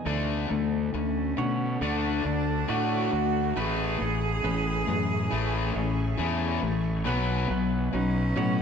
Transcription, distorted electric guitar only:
0.06 D3 A3 D4
0.50 D3 A3
0.94 D3 A3
1.37 D3 A3
1.81 D3 A3 D4
2.24 D3 A3
2.68 D3 A3 D4
3.12 D3 A3
3.56 A2 E3 A3
4.00 A2 E3
4.44 A2 E3
4.87 A2 E3
5.31 A2 E3 A3
5.75 A2 E3
6.17 A2 E3 A3
6.61 A2 E3
7.04 B2 F#3 B3
7.49 B2 F#3
7.93 B2 F#3
8.36 B2 F#3

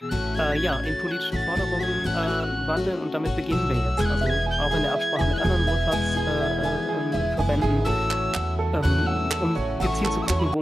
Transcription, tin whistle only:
Already playing: E6
0.09 F#6
0.35 G#6
0.52 G#6 B6
0.69 F#6 G#6
0.85 A6
1.08 F#6 G#6
1.32 A6 B6
1.80 G#6 B6
2.06 F#6
2.23 F#6 G#6
2.40 E6 F#6
3.51 E6
4.00 G#6
4.05 F#6
4.26 G#6 B6
4.50 G#6
4.99 G#6
5.16 B6
5.21 G#6
5.33 F#6
5.38 G#6
7.85 E6
8.82 F#6
9.06 E6
9.82 E6
9.86 C#6
10.05 C#6
10.22 E6
10.27 C#6
10.39 B5
10.44 C#6

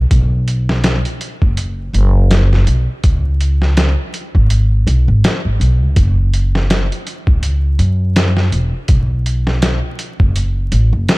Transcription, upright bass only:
0.11 B1
1.42 F#1
1.93 F#1
2.67 B1
3.04 C#2
4.35 G#1
4.87 B1
5.08 G#1
5.45 G#1
5.60 B1
5.81 C#2
5.96 F#1
7.27 C#2
7.79 F#2
8.52 E1
8.89 B1
10.20 F#1
10.72 A1
10.93 F#1

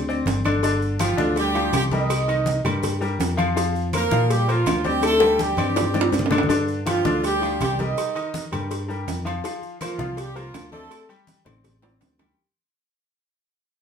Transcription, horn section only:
1.00 F3 F4
1.38 G3 G4
1.74 G3 G4
1.92 D#4 D#5
3.95 A#3 A#4
4.30 G3 G4
4.50 F3 F4
4.85 G3 G4
5.04 A3 A4
5.40 G3 G4
6.88 F3 F4
7.25 G3 G4
7.62 G3 G4
7.80 D#4 D#5
9.81 F3 F4
10.19 G3 G4
10.36 F3 F4
10.72 A3 A4

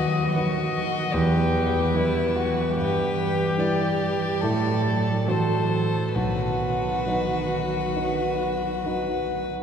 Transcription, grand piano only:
Already playing: D#2
0.36 F#3 F#4 B4
1.14 E2
1.95 G3 E4 B4
2.77 G2
3.58 G3 E4 B4
4.43 A2
5.28 F#3 F#4 C5
6.15 B1
7.06 F#3 D#4 B4
7.96 F#3 D#4 B4
8.86 F#3 D#4 B4

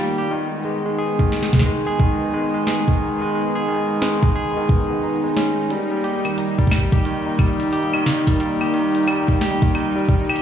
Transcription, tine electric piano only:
Already playing: D#3 G3 G4
0.18 G4
0.31 D#3
0.65 G#3
0.86 G#3
0.98 G#4
1.19 D#3
1.53 G#3
1.66 G#3
1.87 G#4
2.00 D#3
2.33 G#3
2.54 G#3
2.67 G#4
2.88 D#3
3.22 G#3
3.34 G#3
3.55 G#4
3.68 D#3
4.02 G#3
4.23 G#3
4.36 G#4
4.56 D#3
4.90 B3
5.03 D#4
5.24 G#3
5.37 C#4
5.70 G3
5.91 G3
6.04 G4
6.25 D#3
6.38 D#4
6.59 G3
6.71 G3
6.92 G4
7.05 D#3
7.26 D#4
7.39 G3
7.60 G3
7.73 G4
7.94 D#3
8.06 D#4
8.27 G3
8.40 G3
8.61 G4
8.74 D#3
8.95 D#4
9.07 G3
9.28 G3
9.41 G4
9.62 D#3
9.75 D#4
9.96 G3
10.09 G3
10.29 G4

